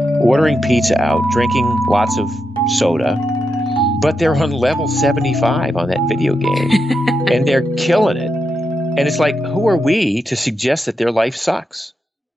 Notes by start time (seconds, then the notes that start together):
0.00 G#3 D5
0.05 D3 G#3 C#4 D5
0.12 D3 C#4 D5
0.17 G#3 C#4
0.22 D3 G#3 D5
0.27 C#4
0.34 F#2 A3 B3 E5
0.41 F#2 A3 B3 E5
0.48 A3 B3 E5
0.54 F#2 E5
0.59 A3 B3
0.63 F#2 E5
0.68 A3 B3 E5
0.74 F#2 A3 B3 E5
0.83 F#2 A3 B3 E5
0.91 F#2 A3 B3 E5
0.98 B3 E5
1.02 F#2 A3
1.08 F#2 A3 B3 B5
1.16 A3 B3 B5
1.22 F#2 B3 B5
1.28 A3 B5
1.33 F#2 A3 B3
1.37 B3 B5
1.42 F#2 A3 B5
1.49 F#2 A3 B3 B5
1.57 A3 B3 B5
1.63 F#2 A3 B5
1.67 B3 B5
1.73 F#2 A3 B3
1.78 B5
1.83 F#2 A3 B3 B5
1.92 F#2 A3 B3 B5
1.99 A3 B5
2.07 A2 B3 C#4 A5
2.56 A2 B3 C#4 G#5
2.63 A2 B3 C#4
2.71 B3 C#4
2.78 A2 B3 C#4
2.88 A2 B3 C#4
2.95 B3 C#4
3.00 A2 C#4
3.04 B3 F#5
3.09 A2 B3 C#4 F#5
3.16 A2 C#4 F#5
3.21 B3 F#5
3.28 A2 B3 C#4 F#5
3.35 B3 C#4 F#5
3.39 A2 C#4 F#5
3.45 B3 F#5
3.49 A2 C#4
3.54 B3 F#5
3.59 A2 B3 C#4 F#5
3.66 A2 B3 C#4 F#5
3.72 F#5
3.76 F#2 A3 D#4 G#5
4.24 F#2 A3 D#4 F#5
4.73 B2 C#4 D#4 A5
4.80 B2 C#4 D#4
4.87 C#4 D#4
4.93 B2 C#4 D#4
4.97 G#5
5.01 B2 C#4 D#4
5.08 B2 C#4 D#4
5.16 C#4 D#4
5.20 B2 D#4 F#5
5.28 B2 C#4 D#4
5.34 C#4 D#4 E5
5.40 B2
5.45 C#3 B3 E4 F#5
5.96 C#3 B3 E4 G#5
6.03 C#3 B3 E4
6.10 B3 E4
6.15 C#3 E4
6.21 C#3 B3
6.25 B3 E4
6.33 C#3 B3 E4
6.40 C#3 E4
6.44 B3 B5
6.48 C#3 B3 E4
6.56 B3 E4
6.61 C#3 E4
6.68 C#3 B3 A5
6.72 B3 E4
6.79 C#3 B3 E4
6.87 C#3 B3 E4
6.94 E4 B5
6.98 C#3 B3 E4
7.06 C#3 B3 E4 G#5
7.20 E3 B3 F#4 B4
7.27 E3 B3 F#4 B4
7.35 E3 B3 F#4 B4
7.42 B3 F#4 B4
7.46 E3 B4
7.51 E3 B3 F#4
7.57 F#4 B4
7.62 E3 B3 F#4 B4
7.71 E3 B3 F#4 B4
7.79 E3 B3 F#4 B4
7.87 E3 B3 F#4 B4
7.95 B3 F#4 F#5
7.99 E3
8.03 E3 B3 F#4
8.10 B3 F#4
8.20 E3 B3 F#4 E5
8.27 E3 B3 F#4 E5
8.34 E3 B3 F#4 E5
8.41 B3 F#4 E5
8.45 E3 E5
8.50 B3 F#4
8.55 E3 F#4 E5
8.59 B3
8.63 E3 B3 F#4 E5
8.71 E3 B3 F#4 E5
8.77 E3 F#4 E5
8.82 B3 F#4 E5
8.88 E3 B3 E5
8.93 F#4
9.00 B2 C#4 F#4 D#5
9.07 B2 C#4 F#4 D#5
9.13 C#4 F#4 D#5
9.19 B2 C#4 F#4 D#5
9.27 B2 C#4 F#4 D#5
9.34 C#4 F#4 D#5
9.39 B2 D#5
9.44 C#4 F#4
9.49 B2 D#5
9.53 C#4 F#4 D#5
9.59 B2 C#4 F#4
9.63 D#5
9.68 B2 C#4 F#4 D#5
9.75 C#4 F#4 D#5
9.79 B2 C#4
9.83 F#4 D#5
9.90 B2 C#4 D#5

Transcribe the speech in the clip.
ordering pizza out, drinking lots of soda, but they're on level 75 on that video game and they're killing it. And it's like, who are we to suggest that their life sucks?